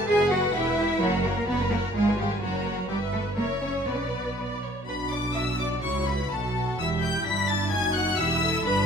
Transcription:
0.08 double bass section F#1, viola section F#4 D#5, cello section G#4, violin section B4 G#5
0.20 viola section A4 F#5
0.31 cello section F#4, viola section F#4 D#5, violin section F#5
0.43 viola section A4 F#5
0.54 double bass section E1, cello section E4, viola section G4 G5, violin section E5
0.66 viola section B4 E5
0.77 viola section G4 G5
0.89 viola section B4 E5
1.00 double bass section F#1, cello section F#3, violin section F#4 A#4, viola section C#5 F#5
1.12 viola section A#4 A#5
1.24 cello section A#3, violin section A#4, viola section C#5 F#5
1.36 viola section A#4 A#5
1.48 double bass section F#1, cello section B3, violin section F#4 B4, viola section C#5 F#5
1.59 viola section A#4 A#5
1.71 cello section A#3, violin section A#4, viola section C#5 F#5
1.83 viola section A#4 A#5
1.94 double bass section G#1, cello section G#3, violin section F4 G#4, viola section G#4 F5
2.06 viola section B4 G#5
2.18 cello section G3, violin section G4, viola section G#4 F5
2.30 viola section B4 G#5
2.42 double bass section F#1, cello section F#3, violin section F#4 A#4, viola section C#5 F#5
2.54 viola section A#4 A#5
2.65 viola section C#5 F#5
2.77 viola section A#4 A#5
2.88 double bass section G1, cello section G3, violin section G4 B4, viola section B4 E5
3.13 cello section A3, violin section A4
3.37 double bass section F#1, cello section A#3, violin section A#4 C#5, viola section C#5 E5
3.62 cello section C#4, violin section C#5
3.87 double bass section B1, cello section B3, viola section B4 D5, violin section B4 D5
3.95 cello section C#4
4.02 cello section B3
4.38 viola section D5
4.63 viola section C#5
4.87 double bass section B1, cello section B2, viola section D4 F#4, violin section B4 B5
5.11 violin section D5 D6
5.35 violin section E5 E6
5.59 violin section D5 D6
5.83 double bass section C#2, cello section C#3, viola section E4, violin section C#5 C#6
6.07 violin section B4 B5
6.30 double bass section B1, cello section B2, viola section F#4, violin section A4 A5
6.56 viola section F#4
6.79 double bass section E1, cello section E2, viola section E4 G4, violin section E5 E6
7.03 violin section G5 G6
7.26 double bass section G1, cello section G2, viola section D4 E4, violin section B5 B6
7.49 violin section A5 A6
7.72 double bass section F#1, cello section F#2, viola section D#4 F#4, violin section G#5 G#6
7.95 violin section F#5 F#6
8.18 double bass section E1, cello section E2, viola section E4 G4, violin section E5 E6
8.43 viola section A4
8.65 double bass section G1, cello section G2, viola section D4 B4, violin section B4 B5

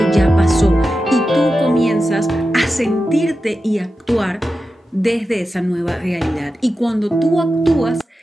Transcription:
Already playing: clean electric guitar E3 E4, felt piano A3 E4 G4 C5, ambient pad A4 G5 C6
0.17 808-style bass A1
0.28 808-style bass E2
0.39 cajon slap
0.47 808-style bass G1, cajon slap
0.50 cajon slap
0.54 cajon slap
0.62 808-style bass A1, cajon slap
0.73 cajon slap
0.84 cajon slap
0.91 cajon slap
0.99 cajon slap
1.06 clean electric guitar G3 G4, cajon slap
1.28 clean electric guitar E3 E4, pan flute C5, cajon slap
1.36 cajon slap
1.44 cajon slap
1.51 pan flute D5, cajon slap
1.57 cajon slap
1.62 cajon slap
1.68 cajon slap
1.74 clean electric guitar E3 E4, cajon slap
1.96 cajon slap
2.18 cajon slap
2.30 cajon slap
2.40 cajon slap
2.63 cajon slap
2.85 clean electric guitar G3 G4, cajon slap
3.07 clean electric guitar E3 E4
3.30 cajon slap
3.53 cajon slap
3.97 cajon slap
4.09 cajon slap
4.19 cajon slap
4.42 cajon slap
4.65 cajon slap
4.87 cajon slap
5.09 cajon slap
5.32 cajon slap
5.54 cajon slap
5.76 cajon slap
5.88 cajon slap
5.99 cajon slap
6.21 cajon slap
6.44 cajon slap
6.89 cajon slap
7.11 clean electric guitar E3 E4, cajon slap
7.56 cajon slap
7.63 cajon slap
7.67 cajon slap
7.71 cajon slap
7.78 cajon slap
7.89 cajon slap

